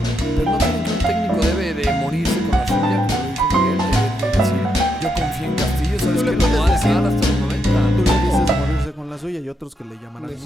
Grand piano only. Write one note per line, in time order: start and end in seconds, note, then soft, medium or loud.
0.21 0.99 A#3 medium
0.21 0.99 D4 soft
0.21 1.00 E4 medium
0.46 0.61 G5 medium
0.62 1.00 E5 medium
1.04 1.30 F5 medium
1.29 2.25 G3 soft
1.29 2.25 A3 soft
1.29 2.25 E4 medium
1.29 1.81 D5 medium
1.87 2.03 F5 medium
2.27 2.51 G3 soft
2.27 2.51 A3 soft
2.27 2.51 E4 medium
2.53 2.67 F#5 medium
2.68 2.99 G3 medium
2.68 2.99 B3 soft
2.68 3.00 C4 medium
2.68 3.00 D4 medium
2.68 2.83 G5 medium
2.83 2.96 A5 medium
2.98 3.10 G5 medium
3.12 3.37 F#5 medium
3.38 3.52 B5 medium
3.51 3.82 F#3 medium
3.51 3.83 B3 soft
3.51 3.82 C4 soft
3.51 3.83 E4 medium
3.51 3.79 C6 loud
3.79 3.93 A5 medium
3.96 4.20 F#5 medium
4.23 4.35 D5 medium
4.36 4.66 F#3 medium
4.36 4.66 A3 soft
4.36 4.67 B3 medium
4.36 4.63 E5 medium
4.65 4.77 F#5 medium
4.80 5.04 G5 medium
5.05 5.18 F5 medium
5.21 5.98 F#5 medium
5.44 5.57 F#3 soft
5.44 5.57 A3 soft
5.44 5.57 B3 soft
6.01 6.65 F3 soft
6.01 6.65 A3 soft
6.01 6.66 D4 medium
6.44 6.68 A5 medium
6.69 6.82 G5 medium
6.83 7.61 G#3 medium
6.83 7.62 C4 medium
6.83 7.62 D4 medium
6.83 7.48 F5 medium
7.64 8.29 G3 medium
7.64 8.30 B3 soft
7.64 8.30 C4 soft
7.64 8.30 D4 medium
8.09 8.34 A5 medium
8.32 8.46 G3 soft
8.32 8.46 B3 soft
8.32 8.46 C4 soft
8.32 8.46 D4 soft
8.32 8.48 G5 medium
8.49 8.88 E5 medium